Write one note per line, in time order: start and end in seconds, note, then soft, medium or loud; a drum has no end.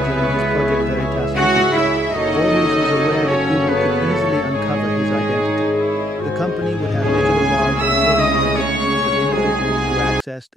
0.00 2.10 C#2 medium
0.00 0.95 C#3 medium
0.00 2.17 C#3 medium
0.00 2.10 E3 medium
0.00 2.10 G#3 medium
0.00 1.74 G#3 medium
0.00 0.98 B3 loud
0.00 0.40 G#4 medium
0.00 2.10 G#4 medium
0.00 2.11 G#4 medium
0.00 0.23 G#4 medium
0.00 0.97 B4 loud
0.00 0.98 B4 medium
0.00 4.36 C#5 medium
0.00 1.83 E5 medium
0.00 0.23 E5 medium
0.00 0.97 G#5 medium
0.05 0.23 E5 medium
0.22 0.58 E4 medium
0.22 0.42 E4 medium
0.22 0.42 C#5 medium
0.22 0.43 G#5 medium
0.41 1.36 G#4 medium
0.41 0.60 G#4 medium
0.41 0.61 E5 medium
0.60 1.55 E4 medium
0.60 0.78 E4 medium
0.60 0.79 C#5 medium
0.60 0.79 G#5 medium
0.79 0.99 G#4 medium
0.79 1.16 E5 medium
0.79 0.99 E5 medium
0.98 1.18 E4 medium
0.98 1.18 C#5 medium
0.98 2.17 G#5 medium
0.98 1.18 G#5 medium
1.17 1.37 G#4 medium
1.17 2.17 E5 medium
1.17 1.37 E5 medium
1.36 1.56 E4 medium
1.36 1.73 F#4 loud
1.36 2.17 G#4 medium
1.36 1.56 C#5 medium
1.36 1.73 F#5 loud
1.36 1.78 F#5 loud
1.36 1.55 G#5 medium
1.56 2.17 E4 medium
1.56 1.77 G#4 medium
1.56 1.76 E5 medium
1.56 1.77 E5 medium
1.75 2.17 G#3 medium
1.75 2.15 E4 loud
1.75 1.96 E4 medium
1.75 1.96 C#5 medium
1.75 2.14 E5 medium
1.75 2.16 E5 medium
1.75 1.96 G#5 medium
1.95 2.50 C#4 medium
1.95 2.15 G#4 medium
1.95 2.14 E5 medium
1.95 2.15 E5 medium
2.13 4.49 F#1 medium
2.13 4.56 F#2 medium
2.13 4.49 C#3 medium
2.13 4.49 F#3 medium
2.13 3.26 D#4 loud
2.13 2.33 F#4 medium
2.13 4.36 A4 medium
2.13 4.19 A4 medium
2.13 6.15 C#5 medium
2.13 2.33 C#5 medium
2.13 3.28 D#5 loud
2.13 3.30 D#5 loud
2.13 2.31 A5 medium
2.33 4.31 A3 medium
2.33 2.53 A4 medium
2.33 2.52 F#5 medium
2.52 4.10 C#4 medium
2.52 2.71 F#4 medium
2.52 2.71 C#5 medium
2.52 2.70 A5 medium
2.70 3.90 F#4 medium
2.70 2.90 A4 medium
2.70 2.89 F#5 medium
2.89 3.08 F#4 medium
2.89 3.68 A4 medium
2.89 3.08 C#5 medium
2.89 3.07 A5 medium
3.09 3.29 A4 medium
3.09 3.48 C#5 medium
3.09 3.29 F#5 medium
3.28 3.69 C#4 medium
3.28 3.49 F#4 medium
3.28 3.68 C#5 medium
3.28 3.70 C#5 medium
3.28 3.49 C#5 medium
3.28 4.56 F#5 medium
3.28 3.49 A5 medium
3.48 3.69 A4 medium
3.48 3.69 F#5 medium
3.69 4.11 B3 loud
3.69 3.89 F#4 medium
3.69 4.56 A4 medium
3.69 4.13 B4 medium
3.69 4.11 B4 medium
3.69 3.89 C#5 medium
3.69 3.88 A5 medium
3.89 4.57 F#4 medium
3.89 4.11 A4 medium
3.89 4.10 F#5 medium
4.09 4.53 A3 medium
4.09 4.94 C#4 medium
4.09 4.32 F#4 medium
4.09 4.53 A4 medium
4.09 4.32 C#5 medium
4.09 4.31 A5 medium
4.31 4.56 A3 medium
4.31 4.53 A4 medium
4.31 4.52 F#5 soft
4.52 6.81 G#1 medium
4.52 6.18 G#2 medium
4.52 6.65 D#3 medium
4.52 6.19 G#3 medium
4.52 6.65 G#3 medium
4.52 4.73 D#4 medium
4.52 6.64 G#4 medium
4.52 6.19 G#4 medium
4.52 6.64 G#4 medium
4.52 6.16 G#4 medium
4.52 4.72 C#5 medium
4.52 6.16 C#5 medium
4.52 4.73 C#5 medium
4.73 6.39 G#3 medium
4.73 4.95 G#4 medium
4.73 4.95 D#5 medium
4.94 6.22 C#4 medium
4.94 5.16 D#4 medium
4.94 5.15 C#5 medium
4.94 5.16 C#5 medium
5.16 5.36 G#4 medium
5.16 5.36 D#5 medium
5.35 5.74 D#4 medium
5.35 7.28 G#4 medium
5.35 5.55 C#5 medium
5.56 5.97 C#5 medium
5.56 5.77 D#5 medium
5.77 6.18 E4 medium
5.77 5.98 C#5 medium
5.77 7.06 D#5 medium
5.98 6.22 C#5 medium
5.98 6.19 D#5 medium
6.19 6.27 G#2 soft
6.19 7.06 G#2 medium
6.19 6.62 F#4 medium
6.19 6.68 C5 medium
6.19 6.39 G#5 medium
6.28 6.35 G#2 soft
6.36 6.43 G#2 soft
6.36 6.61 D#5 medium
6.41 6.51 G#2 medium
6.41 7.54 G#3 soft
6.52 6.60 G#2 medium
6.61 6.67 G#2 medium
6.61 7.06 C4 soft
6.61 7.02 G#4 medium
6.61 6.82 G#5 medium
6.69 6.76 G#2 medium
6.77 6.84 G#2 medium
6.83 6.91 G#2 medium
6.83 7.06 D#4 medium
6.83 7.03 D#5 medium
6.92 7.00 G#2 loud
7.02 9.28 C#2 medium
7.02 8.15 C#3 loud
7.02 9.28 C#3 medium
7.02 9.35 C#3 medium
7.02 7.32 E3 medium
7.02 10.20 G#3 medium
7.02 7.32 G#3 medium
7.02 7.31 C#4 medium
7.02 9.28 C#4 medium
7.02 9.28 E4 medium
7.02 7.31 G#4 medium
7.02 10.20 G#4 medium
7.02 7.83 G#4 medium
7.02 7.82 G#4 loud
7.02 7.77 G#5 loud
7.02 tam-tam medium
7.30 7.80 G#4 medium
7.55 9.06 G#3 medium
7.81 8.30 G#4 medium
7.81 8.20 E5 loud
7.81 8.22 E5 loud
7.81 8.19 E6 loud
8.07 9.35 E4 medium
8.19 8.58 D#5 loud
8.19 8.59 D#5 loud
8.19 8.57 D#6 medium
8.32 8.81 G#4 medium
8.56 9.00 A4 medium
8.56 9.34 C#5 loud
8.56 9.31 C#5 medium
8.56 9.32 C#6 loud
8.83 10.20 G#4 medium
9.07 10.20 G#3 medium
9.31 10.20 C2 medium
9.31 10.20 C3 medium
9.31 9.58 F#3 medium
9.31 9.58 G#3 medium
9.31 9.58 C4 medium
9.31 10.20 D#4 medium
9.31 10.20 F#4 medium
9.31 10.20 G#4 medium
9.31 9.58 G#4 medium
9.31 10.20 G#4 loud
9.31 10.20 G#5 loud
9.56 10.05 F#4 medium
9.81 10.20 F#3 medium
10.06 10.20 F#4 medium